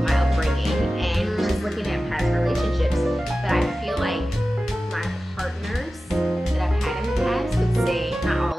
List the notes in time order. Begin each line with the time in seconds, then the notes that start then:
Already playing: G#3 A#3 C#4 D#4 D#5
0.07 C2, hi-hat pedal, ride
0.11 C#5 F5
0.31 snare
0.42 C#2, hi-hat pedal, ride
0.46 A#4 C#5
0.65 snare, ride
0.70 G#4 C5
0.79 G#2 F#3 A#3 C4 D#4
1.02 kick
1.14 F#2, ride
1.37 F#3 A#3 C4 D#4, snare
1.49 D#2, hi-hat pedal, ride
1.72 ride
1.83 C#2 F3 G#3 C4 D#4, ride
1.96 C2
2.07 G#1
2.19 A#1 F3 G#3 C4 D#4, hi-hat pedal, ride
2.24 F5
2.46 D5
2.54 C2, snare, hi-hat pedal, ride
2.58 D#5
2.78 C5, kick
2.90 C#2 F3 G#3 B3 D4, ride
2.94 B4
3.06 D5
3.19 F5
3.26 B1, snare, hi-hat pedal, ride
3.30 G#5
3.49 F3 G#3 B3 D4 F#5, kick, ride
3.61 D2, ride
3.67 F5
3.88 D5
3.97 F#2 E3 G#3 A3 C#4, ride
4.01 C#5
4.20 kick
4.32 A2, hi-hat pedal, ride
4.36 B4
4.57 G#4
4.68 G#2 A4, hi-hat pedal, ride
4.91 ride
5.03 F#2, ride
5.38 E2, hi-hat pedal, ride
5.62 snare
5.73 D#2, ride
6.10 F2 F3 G#3 C4 D#4, ride
6.37 C4
6.45 C#2, hi-hat pedal, ride
6.50 D#4
6.69 G#4, kick
6.81 C2, hi-hat pedal, ride
6.86 A#4
7.04 B4, ride
7.15 G#1 F#3 A#3 C4 F4 B4, ride
7.20 C5
7.43 D#4
7.50 A#1, hi-hat pedal, ride
7.57 F#4
7.75 F#3 A#3 C4 F4 A#4, ride
7.86 C2, ride
7.90 C5
8.09 C#5, muted upright bass stroke, snare
8.21 C#2 F3 G#3 C4 D#4, ride
8.28 D#5